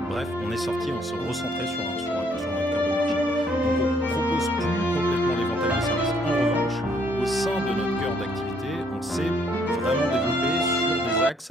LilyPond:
<<
  \new Staff \with { instrumentName = "Viola" } { \time 4/4 \key f \major \tempo 4 = 106 f'2 f''4. e''8 | d''2 c''4 bes'4 | f'4.~ f'16 c''16 f''16 d''16 e''8 d''8 bes'8 | g'2.~ g'8 r8 |
f'8. a'16 bes'16 c''16 d''16 e''16 f''4. e''8 | }
  \new Staff \with { instrumentName = "Violin" } { \time 4/4 \key f \major f'2 f''4. e''8 | d''2 c''4 bes'4 | f'4.~ f'16 c''16 f''16 d''16 e''8 d''8 bes'8 | g'2.~ g'8 r8 |
f'8. a'16 bes'16 c''16 d''16 e''16 f''4. e''8 | }
  \new Staff \with { instrumentName = "Grand piano" } { \time 4/4 \key f \major \tuplet 3/2 { f,8 f'8 c''8 f'8 a8 c''8 c8 f'8 c''8 f'8 a8 c''8 } | \tuplet 3/2 { f,8 g'8 bes'8 g'8 bes8 bes'8 e,8 g'8 bes'8 g'8 c'8 bes'8 } | \tuplet 3/2 { f,8 f'8 a'8 f'8 c'8 a'8 bes,,8 f'8 bes'8 f'8 d'8 bes'8 } | \tuplet 3/2 { c,8 e'8 g'8 e'8 c'8 g'8 g,8 e'8 g'8 e'8 c'8 g'8 } |
\tuplet 3/2 { f,8 f'8 a'8 f'8 c'8 a'8 c8 f'8 a'8 f'8 c'8 a'8 } | }
  \new Staff \with { instrumentName = "Cello" } { \time 4/4 \key f \major f2 f'4. e'8 | d'2 c'4 bes4 | f4.~ f16 c'16 f'16 d'16 e'8 d'8 bes8 | g2.~ g8 r8 |
f8. a16 bes16 c'16 d'16 e'16 f'4. e'8 | }
>>